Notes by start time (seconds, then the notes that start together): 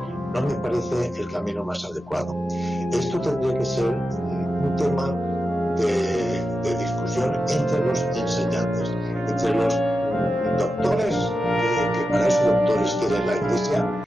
0.06 F2 F3 G#3 F4 C5
2.13 F2 G#3 C5 G#5
2.81 F4
3.13 C2 C4 E4 G4 E5
3.47 C4 E5
3.80 A#3 G5
4.13 F2 G#3 C4 G#4 F5
4.47 C4
4.81 A#3
5.14 A#3 C4 G#4 F5
5.48 G#3 C#4
5.82 C4
6.16 A#1 A#3 C#5 F5
6.83 A#4
7.15 F1 A3 C5
7.48 F4
7.81 D#4
8.15 A#1 A#3 C#4 C#5
8.48 F4
8.81 D#4
9.13 C#4 F4 C#5 F5
9.46 C#4
9.79 A#3
10.11 F1 A3 C4 C5 F5
10.44 F1 A3 F5
10.77 F1 A3 A4 F5
11.10 A#1 D4 A#4 F5
11.43 A#1 D4 F5
11.76 A#1 D4 F5
12.09 B1 D4 D5 F5
12.42 B1 D4 F5
12.74 B1 D4 G4 F5
13.08 B1 D4 F4 G#4 F5
13.41 B1 D4 E4 F5
13.74 B1 D4 F5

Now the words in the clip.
no me parece el camino más adecuado. Esto tendría que ser mm, un tema de, discusión entre los enseñantes, entre los mm, doctores, que, para eso doctores quiere la Iglesia,